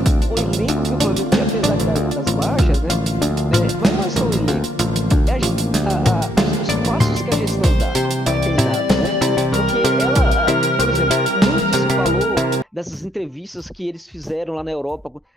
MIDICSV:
0, 0, Header, 1, 6, 480
1, 0, Start_track
1, 0, Tempo, 631579
1, 43, Time_signature, 4, 2, 24, 8
1, 9592, End_track
2, 0, Start_track
2, 0, Title_t, "Lead electric guitar"
2, 0, Program_c, 0, 29
2, 5804, Note_on_c, 0, 72, 94
2, 6106, Note_off_c, 0, 72, 0
2, 6281, Note_on_c, 0, 74, 86
2, 7146, Note_off_c, 0, 74, 0
2, 7241, Note_on_c, 0, 70, 93
2, 9546, Note_off_c, 0, 70, 0
2, 9592, End_track
3, 0, Start_track
3, 0, Title_t, "Synth arpeggio sound"
3, 0, Program_c, 1, 84
3, 283, Note_on_c, 1, 65, 74
3, 446, Note_off_c, 1, 65, 0
3, 521, Note_on_c, 1, 62, 77
3, 685, Note_off_c, 1, 62, 0
3, 762, Note_on_c, 1, 62, 95
3, 990, Note_off_c, 1, 62, 0
3, 1003, Note_on_c, 1, 60, 82
3, 1101, Note_off_c, 1, 60, 0
3, 1240, Note_on_c, 1, 62, 105
3, 1404, Note_off_c, 1, 62, 0
3, 1723, Note_on_c, 1, 65, 75
3, 1885, Note_off_c, 1, 65, 0
3, 1964, Note_on_c, 1, 65, 84
3, 2126, Note_off_c, 1, 65, 0
3, 2202, Note_on_c, 1, 65, 99
3, 2430, Note_off_c, 1, 65, 0
3, 2444, Note_on_c, 1, 62, 76
3, 2541, Note_off_c, 1, 62, 0
3, 2684, Note_on_c, 1, 65, 99
3, 2846, Note_off_c, 1, 65, 0
3, 3163, Note_on_c, 1, 70, 77
3, 3326, Note_off_c, 1, 70, 0
3, 3404, Note_on_c, 1, 65, 73
3, 3566, Note_off_c, 1, 65, 0
3, 3643, Note_on_c, 1, 65, 102
3, 3871, Note_off_c, 1, 65, 0
3, 3884, Note_on_c, 1, 62, 84
3, 3981, Note_off_c, 1, 62, 0
3, 4123, Note_on_c, 1, 65, 92
3, 4286, Note_off_c, 1, 65, 0
3, 4603, Note_on_c, 1, 70, 68
3, 4766, Note_off_c, 1, 70, 0
3, 4843, Note_on_c, 1, 65, 86
3, 5006, Note_off_c, 1, 65, 0
3, 5083, Note_on_c, 1, 74, 104
3, 5181, Note_off_c, 1, 74, 0
3, 5323, Note_on_c, 1, 84, 95
3, 5420, Note_off_c, 1, 84, 0
3, 5563, Note_on_c, 1, 62, 93
3, 5726, Note_off_c, 1, 62, 0
3, 6042, Note_on_c, 1, 67, 72
3, 6205, Note_off_c, 1, 67, 0
3, 6281, Note_on_c, 1, 64, 75
3, 6445, Note_off_c, 1, 64, 0
3, 6520, Note_on_c, 1, 64, 98
3, 6749, Note_off_c, 1, 64, 0
3, 6762, Note_on_c, 1, 60, 83
3, 6860, Note_off_c, 1, 60, 0
3, 7000, Note_on_c, 1, 64, 105
3, 7164, Note_off_c, 1, 64, 0
3, 7481, Note_on_c, 1, 67, 75
3, 7645, Note_off_c, 1, 67, 0
3, 7720, Note_on_c, 1, 64, 86
3, 7884, Note_off_c, 1, 64, 0
3, 7960, Note_on_c, 1, 64, 102
3, 8189, Note_off_c, 1, 64, 0
3, 8200, Note_on_c, 1, 60, 79
3, 8299, Note_off_c, 1, 60, 0
3, 8440, Note_on_c, 1, 64, 97
3, 8604, Note_off_c, 1, 64, 0
3, 8919, Note_on_c, 1, 67, 76
3, 9084, Note_off_c, 1, 67, 0
3, 9159, Note_on_c, 1, 64, 77
3, 9324, Note_off_c, 1, 64, 0
3, 9400, Note_on_c, 1, 64, 100
3, 9592, Note_off_c, 1, 64, 0
3, 9592, End_track
4, 0, Start_track
4, 0, Title_t, "Analog synth pad"
4, 0, Program_c, 2, 89
4, 0, Note_on_c, 2, 50, 78
4, 0, Note_on_c, 2, 57, 72
4, 0, Note_on_c, 2, 60, 71
4, 0, Note_on_c, 2, 65, 84
4, 1932, Note_off_c, 2, 60, 0
4, 1933, Note_off_c, 2, 57, 0
4, 1964, Note_on_c, 2, 58, 72
4, 1965, Note_on_c, 2, 53, 73
4, 3852, Note_off_c, 2, 65, 0
4, 3883, Note_on_c, 2, 67, 86
4, 5772, Note_off_c, 2, 50, 0
4, 5773, Note_off_c, 2, 58, 0
4, 5774, Note_off_c, 2, 53, 0
4, 5804, Note_on_c, 2, 52, 79
4, 5804, Note_on_c, 2, 55, 72
4, 5805, Note_on_c, 2, 60, 76
4, 9592, Note_off_c, 2, 52, 0
4, 9592, Note_off_c, 2, 55, 0
4, 9592, Note_off_c, 2, 60, 0
4, 9592, Note_off_c, 2, 67, 0
4, 9592, End_track
5, 0, Start_track
5, 0, Title_t, "Picked electric bass"
5, 0, Program_c, 3, 34
5, 44, Note_on_c, 3, 38, 95
5, 153, Note_off_c, 3, 38, 0
5, 282, Note_on_c, 3, 33, 79
5, 502, Note_off_c, 3, 33, 0
5, 522, Note_on_c, 3, 38, 91
5, 741, Note_off_c, 3, 38, 0
5, 762, Note_on_c, 3, 33, 96
5, 872, Note_off_c, 3, 33, 0
5, 1005, Note_on_c, 3, 38, 86
5, 1114, Note_off_c, 3, 38, 0
5, 1244, Note_on_c, 3, 33, 90
5, 1353, Note_off_c, 3, 33, 0
5, 1366, Note_on_c, 3, 33, 83
5, 1474, Note_off_c, 3, 33, 0
5, 1485, Note_on_c, 3, 38, 94
5, 1593, Note_off_c, 3, 38, 0
5, 1725, Note_on_c, 3, 33, 106
5, 1943, Note_off_c, 3, 33, 0
5, 1965, Note_on_c, 3, 38, 101
5, 2073, Note_off_c, 3, 38, 0
5, 2204, Note_on_c, 3, 33, 81
5, 2422, Note_off_c, 3, 33, 0
5, 2444, Note_on_c, 3, 38, 92
5, 2663, Note_off_c, 3, 38, 0
5, 2682, Note_on_c, 3, 33, 101
5, 2792, Note_off_c, 3, 33, 0
5, 2922, Note_on_c, 3, 38, 85
5, 3032, Note_off_c, 3, 38, 0
5, 3162, Note_on_c, 3, 33, 91
5, 3272, Note_off_c, 3, 33, 0
5, 3284, Note_on_c, 3, 33, 86
5, 3393, Note_off_c, 3, 33, 0
5, 3403, Note_on_c, 3, 38, 98
5, 3512, Note_off_c, 3, 38, 0
5, 3644, Note_on_c, 3, 33, 102
5, 3862, Note_off_c, 3, 33, 0
5, 3884, Note_on_c, 3, 38, 97
5, 3993, Note_off_c, 3, 38, 0
5, 4122, Note_on_c, 3, 33, 80
5, 4341, Note_off_c, 3, 33, 0
5, 4361, Note_on_c, 3, 38, 91
5, 4581, Note_off_c, 3, 38, 0
5, 4602, Note_on_c, 3, 33, 95
5, 4712, Note_off_c, 3, 33, 0
5, 4842, Note_on_c, 3, 38, 81
5, 4952, Note_off_c, 3, 38, 0
5, 5082, Note_on_c, 3, 33, 85
5, 5192, Note_off_c, 3, 33, 0
5, 5202, Note_on_c, 3, 33, 85
5, 5312, Note_off_c, 3, 33, 0
5, 5323, Note_on_c, 3, 38, 92
5, 5432, Note_off_c, 3, 38, 0
5, 5563, Note_on_c, 3, 33, 100
5, 5782, Note_off_c, 3, 33, 0
5, 5804, Note_on_c, 3, 36, 97
5, 5913, Note_off_c, 3, 36, 0
5, 6044, Note_on_c, 3, 48, 84
5, 6262, Note_off_c, 3, 48, 0
5, 6283, Note_on_c, 3, 36, 94
5, 6502, Note_off_c, 3, 36, 0
5, 6523, Note_on_c, 3, 48, 96
5, 6633, Note_off_c, 3, 48, 0
5, 6762, Note_on_c, 3, 36, 89
5, 6872, Note_off_c, 3, 36, 0
5, 7002, Note_on_c, 3, 48, 94
5, 7112, Note_off_c, 3, 48, 0
5, 7122, Note_on_c, 3, 48, 87
5, 7232, Note_off_c, 3, 48, 0
5, 7241, Note_on_c, 3, 36, 100
5, 7351, Note_off_c, 3, 36, 0
5, 7481, Note_on_c, 3, 48, 104
5, 7701, Note_off_c, 3, 48, 0
5, 7723, Note_on_c, 3, 36, 101
5, 7832, Note_off_c, 3, 36, 0
5, 7963, Note_on_c, 3, 48, 78
5, 8182, Note_off_c, 3, 48, 0
5, 8202, Note_on_c, 3, 36, 92
5, 8422, Note_off_c, 3, 36, 0
5, 8442, Note_on_c, 3, 48, 96
5, 8552, Note_off_c, 3, 48, 0
5, 8681, Note_on_c, 3, 36, 89
5, 8791, Note_off_c, 3, 36, 0
5, 8920, Note_on_c, 3, 48, 91
5, 9031, Note_off_c, 3, 48, 0
5, 9042, Note_on_c, 3, 48, 89
5, 9152, Note_off_c, 3, 48, 0
5, 9162, Note_on_c, 3, 36, 97
5, 9272, Note_off_c, 3, 36, 0
5, 9401, Note_on_c, 3, 48, 106
5, 9592, Note_off_c, 3, 48, 0
5, 9592, End_track
6, 0, Start_track
6, 0, Title_t, "Drums"
6, 44, Note_on_c, 9, 36, 118
6, 44, Note_on_c, 9, 42, 67
6, 120, Note_off_c, 9, 36, 0
6, 120, Note_off_c, 9, 42, 0
6, 166, Note_on_c, 9, 42, 41
6, 242, Note_off_c, 9, 42, 0
6, 280, Note_on_c, 9, 42, 89
6, 356, Note_off_c, 9, 42, 0
6, 404, Note_on_c, 9, 42, 68
6, 480, Note_off_c, 9, 42, 0
6, 520, Note_on_c, 9, 42, 74
6, 596, Note_off_c, 9, 42, 0
6, 645, Note_on_c, 9, 42, 49
6, 721, Note_off_c, 9, 42, 0
6, 763, Note_on_c, 9, 42, 104
6, 839, Note_off_c, 9, 42, 0
6, 885, Note_on_c, 9, 42, 66
6, 961, Note_off_c, 9, 42, 0
6, 1003, Note_on_c, 9, 42, 60
6, 1007, Note_on_c, 9, 38, 110
6, 1079, Note_off_c, 9, 42, 0
6, 1083, Note_off_c, 9, 38, 0
6, 1130, Note_on_c, 9, 42, 43
6, 1206, Note_off_c, 9, 42, 0
6, 1245, Note_on_c, 9, 42, 98
6, 1321, Note_off_c, 9, 42, 0
6, 1365, Note_on_c, 9, 42, 63
6, 1441, Note_off_c, 9, 42, 0
6, 1487, Note_on_c, 9, 42, 58
6, 1563, Note_off_c, 9, 42, 0
6, 1605, Note_on_c, 9, 42, 45
6, 1681, Note_off_c, 9, 42, 0
6, 1727, Note_on_c, 9, 42, 100
6, 1803, Note_off_c, 9, 42, 0
6, 1840, Note_on_c, 9, 42, 68
6, 1916, Note_off_c, 9, 42, 0
6, 1965, Note_on_c, 9, 36, 122
6, 1966, Note_on_c, 9, 42, 70
6, 2041, Note_off_c, 9, 36, 0
6, 2042, Note_off_c, 9, 42, 0
6, 2084, Note_on_c, 9, 42, 40
6, 2160, Note_off_c, 9, 42, 0
6, 2204, Note_on_c, 9, 42, 102
6, 2280, Note_off_c, 9, 42, 0
6, 2327, Note_on_c, 9, 42, 64
6, 2403, Note_off_c, 9, 42, 0
6, 2447, Note_on_c, 9, 42, 66
6, 2523, Note_off_c, 9, 42, 0
6, 2563, Note_on_c, 9, 42, 47
6, 2639, Note_off_c, 9, 42, 0
6, 2684, Note_on_c, 9, 45, 51
6, 2691, Note_on_c, 9, 42, 102
6, 2760, Note_off_c, 9, 45, 0
6, 2767, Note_off_c, 9, 42, 0
6, 2806, Note_on_c, 9, 42, 58
6, 2882, Note_off_c, 9, 42, 0
6, 2924, Note_on_c, 9, 38, 127
6, 2925, Note_on_c, 9, 42, 64
6, 3000, Note_off_c, 9, 38, 0
6, 3001, Note_off_c, 9, 42, 0
6, 3056, Note_on_c, 9, 42, 41
6, 3132, Note_off_c, 9, 42, 0
6, 3164, Note_on_c, 9, 42, 91
6, 3240, Note_off_c, 9, 42, 0
6, 3285, Note_on_c, 9, 42, 69
6, 3361, Note_off_c, 9, 42, 0
6, 3404, Note_on_c, 9, 42, 70
6, 3480, Note_off_c, 9, 42, 0
6, 3525, Note_on_c, 9, 42, 48
6, 3601, Note_off_c, 9, 42, 0
6, 3642, Note_on_c, 9, 42, 104
6, 3718, Note_off_c, 9, 42, 0
6, 3768, Note_on_c, 9, 42, 62
6, 3844, Note_off_c, 9, 42, 0
6, 3879, Note_on_c, 9, 42, 68
6, 3884, Note_on_c, 9, 36, 123
6, 3955, Note_off_c, 9, 42, 0
6, 3960, Note_off_c, 9, 36, 0
6, 4004, Note_on_c, 9, 42, 43
6, 4080, Note_off_c, 9, 42, 0
6, 4125, Note_on_c, 9, 42, 96
6, 4201, Note_off_c, 9, 42, 0
6, 4241, Note_on_c, 9, 42, 70
6, 4317, Note_off_c, 9, 42, 0
6, 4363, Note_on_c, 9, 42, 64
6, 4364, Note_on_c, 9, 38, 36
6, 4439, Note_off_c, 9, 42, 0
6, 4440, Note_off_c, 9, 38, 0
6, 4485, Note_on_c, 9, 42, 45
6, 4561, Note_off_c, 9, 42, 0
6, 4603, Note_on_c, 9, 42, 95
6, 4608, Note_on_c, 9, 45, 87
6, 4679, Note_off_c, 9, 42, 0
6, 4684, Note_off_c, 9, 45, 0
6, 4728, Note_on_c, 9, 42, 62
6, 4804, Note_off_c, 9, 42, 0
6, 4845, Note_on_c, 9, 42, 67
6, 4846, Note_on_c, 9, 38, 127
6, 4921, Note_off_c, 9, 42, 0
6, 4922, Note_off_c, 9, 38, 0
6, 4964, Note_on_c, 9, 42, 46
6, 5040, Note_off_c, 9, 42, 0
6, 5088, Note_on_c, 9, 42, 94
6, 5164, Note_off_c, 9, 42, 0
6, 5204, Note_on_c, 9, 42, 63
6, 5280, Note_off_c, 9, 42, 0
6, 5322, Note_on_c, 9, 45, 82
6, 5326, Note_on_c, 9, 42, 57
6, 5398, Note_off_c, 9, 45, 0
6, 5402, Note_off_c, 9, 42, 0
6, 5444, Note_on_c, 9, 42, 50
6, 5520, Note_off_c, 9, 42, 0
6, 5561, Note_on_c, 9, 42, 96
6, 5637, Note_off_c, 9, 42, 0
6, 5679, Note_on_c, 9, 42, 66
6, 5755, Note_off_c, 9, 42, 0
6, 5804, Note_on_c, 9, 36, 114
6, 5804, Note_on_c, 9, 42, 70
6, 5880, Note_off_c, 9, 36, 0
6, 5880, Note_off_c, 9, 42, 0
6, 5927, Note_on_c, 9, 42, 42
6, 6003, Note_off_c, 9, 42, 0
6, 6042, Note_on_c, 9, 42, 83
6, 6118, Note_off_c, 9, 42, 0
6, 6161, Note_on_c, 9, 42, 61
6, 6237, Note_off_c, 9, 42, 0
6, 6280, Note_on_c, 9, 42, 69
6, 6356, Note_off_c, 9, 42, 0
6, 6403, Note_on_c, 9, 42, 40
6, 6479, Note_off_c, 9, 42, 0
6, 6525, Note_on_c, 9, 45, 58
6, 6526, Note_on_c, 9, 42, 98
6, 6601, Note_off_c, 9, 45, 0
6, 6602, Note_off_c, 9, 42, 0
6, 6640, Note_on_c, 9, 42, 56
6, 6716, Note_off_c, 9, 42, 0
6, 6760, Note_on_c, 9, 42, 63
6, 6766, Note_on_c, 9, 38, 106
6, 6836, Note_off_c, 9, 42, 0
6, 6842, Note_off_c, 9, 38, 0
6, 6880, Note_on_c, 9, 42, 45
6, 6956, Note_off_c, 9, 42, 0
6, 7005, Note_on_c, 9, 42, 104
6, 7081, Note_off_c, 9, 42, 0
6, 7127, Note_on_c, 9, 42, 64
6, 7203, Note_off_c, 9, 42, 0
6, 7249, Note_on_c, 9, 42, 65
6, 7325, Note_off_c, 9, 42, 0
6, 7360, Note_on_c, 9, 42, 43
6, 7436, Note_off_c, 9, 42, 0
6, 7483, Note_on_c, 9, 42, 94
6, 7559, Note_off_c, 9, 42, 0
6, 7599, Note_on_c, 9, 42, 61
6, 7675, Note_off_c, 9, 42, 0
6, 7717, Note_on_c, 9, 42, 66
6, 7723, Note_on_c, 9, 36, 112
6, 7793, Note_off_c, 9, 42, 0
6, 7799, Note_off_c, 9, 36, 0
6, 7839, Note_on_c, 9, 42, 43
6, 7915, Note_off_c, 9, 42, 0
6, 7965, Note_on_c, 9, 42, 80
6, 8041, Note_off_c, 9, 42, 0
6, 8078, Note_on_c, 9, 42, 64
6, 8154, Note_off_c, 9, 42, 0
6, 8205, Note_on_c, 9, 42, 68
6, 8281, Note_off_c, 9, 42, 0
6, 8324, Note_on_c, 9, 42, 44
6, 8400, Note_off_c, 9, 42, 0
6, 8443, Note_on_c, 9, 42, 96
6, 8519, Note_off_c, 9, 42, 0
6, 8559, Note_on_c, 9, 42, 58
6, 8635, Note_off_c, 9, 42, 0
6, 8679, Note_on_c, 9, 38, 127
6, 8680, Note_on_c, 9, 42, 59
6, 8755, Note_off_c, 9, 38, 0
6, 8756, Note_off_c, 9, 42, 0
6, 8801, Note_on_c, 9, 42, 44
6, 8877, Note_off_c, 9, 42, 0
6, 8912, Note_on_c, 9, 42, 100
6, 8988, Note_off_c, 9, 42, 0
6, 9041, Note_on_c, 9, 42, 67
6, 9117, Note_off_c, 9, 42, 0
6, 9164, Note_on_c, 9, 42, 59
6, 9240, Note_off_c, 9, 42, 0
6, 9279, Note_on_c, 9, 42, 46
6, 9355, Note_off_c, 9, 42, 0
6, 9404, Note_on_c, 9, 42, 91
6, 9480, Note_off_c, 9, 42, 0
6, 9518, Note_on_c, 9, 42, 60
6, 9592, Note_off_c, 9, 42, 0
6, 9592, End_track
0, 0, End_of_file